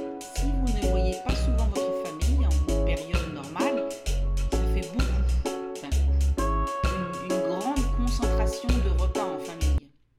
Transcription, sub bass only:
0.37 F#1
0.83 A1
1.29 B1
2.21 C#2
2.68 G#1
4.06 F#1
4.53 A1
4.99 B1
5.91 C#2
6.38 G#1
7.77 F#1
8.23 A1
8.69 B1
9.62 C#2

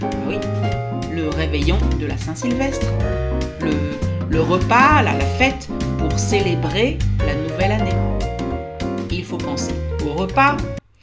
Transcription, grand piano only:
0.01 G#3 C4 D#4 G4 G#4 C#5 G5
0.32 G4 G#4 D#5
0.63 G#4 C#5 F5
0.91 G#3 C4 C#4 F4
1.23 F4 G4 C#5
1.81 A#3 C4 D#4 F4
2.42 D#4 F4 C5
2.72 F4 A#4 C#5
2.93 D5
3.03 F#4 A#4 D#5
3.31 A#3 C4 D#4 F#4
3.62 A3 C4 D#4 F#4 A4 C5
4.32 G#3 C4 C#4 F4
4.82 G#4 D#5
5.12 G#4 C#5 F5
5.41 G5
5.69 G#3 C4 D4 F4
6.00 G#4 B4 F5
6.30 G#3 B3 D4 G4 B4 D5 G5
6.63 G#5
7.20 G4 A#4 C#5
7.50 D#5
7.62 G5
7.79 G3 A#3 C#4 F4 A#4 C#5 F5
8.11 D#5
8.22 A#4 C#5 F5
8.39 G3 C4 C#4 F4
8.51 A#4 C#5 F5
8.81 G3 C4 C#4 F4
9.29 A#3 C4 D#4 F4
9.43 C5
9.59 A#3 C4 D#4 F4
9.91 A#4
10.34 C#5
10.48 F#3 A3 D#4 F4
10.63 C#5

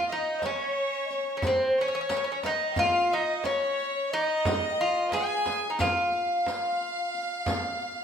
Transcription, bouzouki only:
0.12 D#4
0.46 C#4
1.37 C#4
1.47 C4
1.81 C#4
1.88 C#4
1.95 C#4
2.01 C#4
2.09 C#4
2.17 C#4
2.24 C#4
2.32 C#4
2.46 D#4
2.79 F4
3.13 D#4
3.45 C#4
4.13 D#4
4.81 F4
5.13 G#4
5.70 D#4
5.81 F4

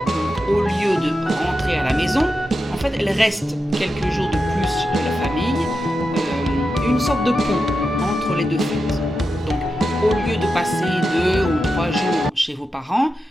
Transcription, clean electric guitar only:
4.33 E3
4.63 F#4
4.94 B3
5.23 E3
5.54 G#3
5.85 E3
6.16 G#3
6.46 B3
6.77 D3
7.08 F#4
7.38 D4
7.68 D3
7.98 A3
8.29 D3
8.58 A3
8.89 D4
9.19 E3
9.51 F#4
9.82 B3
10.12 E3
10.42 G#3
10.73 E3
11.04 G#3
11.34 B3
11.64 D3
11.95 F#4
12.25 D4

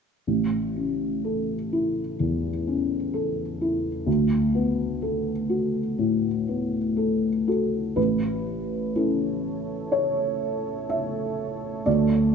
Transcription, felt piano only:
0.27 A1
0.76 C#4
1.24 A4
1.73 E4
2.20 E2
2.67 C#4
3.14 A4
3.61 E4
4.06 D2
4.55 B3
5.02 A4
5.50 F#4
5.98 A2
6.48 B3
6.97 A4
7.48 F#4 A4
7.96 A1 B4
8.96 C#4 E4 A4
9.92 C#5
10.89 E5
11.86 D2 D5

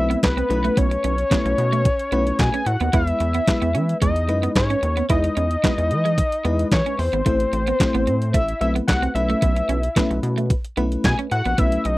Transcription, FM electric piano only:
Already playing: A3 C4 E4 B4
0.49 A3 C#4 E4 B4
1.30 A3 C#4 E4 B4
2.12 A3 C#4 E4 B4
2.93 G#3 B3 E4 B4
3.47 G#3 B3 E4 B4
4.28 G#3 D#4 E4 B4
5.09 G#3 D#4 E4 B4
5.63 G#3 D#4 E4 B4
6.45 G#3 D#4 E4 B4
7.26 A3 C4 E4 C5
7.80 A3 C4 E4 C5
8.61 A3 C4 E4 B4
9.15 A3 C#4 E4 B4
9.96 A3 C#4 E4 B4
10.77 A3 C#4 E4 B4
11.58 A3 C#4 E4 B4

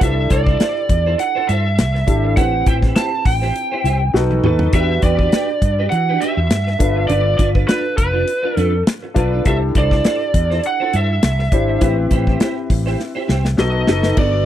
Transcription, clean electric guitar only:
0.00 E4 A4 C5
0.16 muted clean electric guitar stroke
0.30 E4 A4 C5
0.46 E4 A4 C5
0.60 E4 A4 C5
0.76 muted clean electric guitar stroke
0.90 muted clean electric guitar stroke
1.06 E4 A4 C5
1.20 muted clean electric guitar stroke
1.35 E4 A4 C5
1.49 E4 A4 C5
1.66 muted clean electric guitar stroke
1.78 muted clean electric guitar stroke
1.94 muted clean electric guitar stroke
2.24 muted clean electric guitar stroke
2.37 E4 G4 C5
2.53 muted clean electric guitar stroke
2.67 E4 G4 C5
2.83 E4 G4 C5
2.96 E4 G4 C5
3.13 muted clean electric guitar stroke
3.26 muted clean electric guitar stroke
3.42 E4 G4 C5
3.56 muted clean electric guitar stroke
3.72 E4 G4 C5
3.85 E4 G4 C5
4.01 muted clean electric guitar stroke
4.15 muted clean electric guitar stroke
4.31 muted clean electric guitar stroke
4.44 D#4 A4 B4
4.60 D#4 A4 B4
4.73 D4 G4 B4
4.90 muted clean electric guitar stroke
5.03 D4 G4 B4
5.20 D4 G4 B4
5.33 D4 G4 B4
5.50 muted clean electric guitar stroke
5.63 muted clean electric guitar stroke
5.79 D4 G4 B4
5.93 muted clean electric guitar stroke
6.09 D4 G4 B4
6.22 D4 G4 B4
6.38 muted clean electric guitar stroke
6.51 muted clean electric guitar stroke
6.67 muted clean electric guitar stroke
6.96 muted clean electric guitar stroke
7.09 D4 F4 B4
7.26 muted clean electric guitar stroke
7.38 D4 F4 B4
7.54 D4 F4 B4
7.68 D4 F4 B4
7.84 muted clean electric guitar stroke
7.97 muted clean electric guitar stroke
8.12 D4 F4 B4
8.27 muted clean electric guitar stroke
8.43 D4 F4 B4
8.56 D4 F4 B4
8.73 muted clean electric guitar stroke
8.87 muted clean electric guitar stroke
9.03 muted clean electric guitar stroke
9.16 D4 F4 B4
9.32 D4 F4 B4
9.45 E4 A4 C5
9.62 muted clean electric guitar stroke
9.76 E4 A4 C5
9.92 E4 A4 C5
10.05 E4 A4 C5
10.22 muted clean electric guitar stroke
10.35 muted clean electric guitar stroke
10.50 E4 A4 C5
10.65 muted clean electric guitar stroke
10.80 E4 A4 C5
10.93 E4 A4 C5
11.09 muted clean electric guitar stroke
11.23 muted clean electric guitar stroke
11.39 muted clean electric guitar stroke
11.68 muted clean electric guitar stroke
11.81 E4 G4 C5
11.97 muted clean electric guitar stroke
12.11 E4 G4 C5
12.27 E4 G4 C5
12.40 E4 G4 C5
12.57 muted clean electric guitar stroke
12.71 muted clean electric guitar stroke
12.86 E4 G4 C5
13.00 muted clean electric guitar stroke
13.15 E4 G4 C5
13.28 E4 G4 C5
13.45 muted clean electric guitar stroke
13.58 muted clean electric guitar stroke
13.73 muted clean electric guitar stroke
13.87 D#4 A4 B4
14.03 D#4 A4 B4
14.17 B3 F#4 A4
14.33 muted clean electric guitar stroke

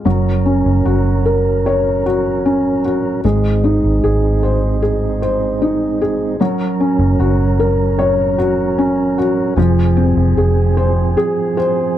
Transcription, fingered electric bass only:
0.05 F#1
0.66 F#1
0.86 F#1
3.25 G#1
3.84 G#1
4.04 G#1
6.40 F#1
6.99 F#1
7.19 F#1
9.57 F1
10.17 F1
10.37 F1

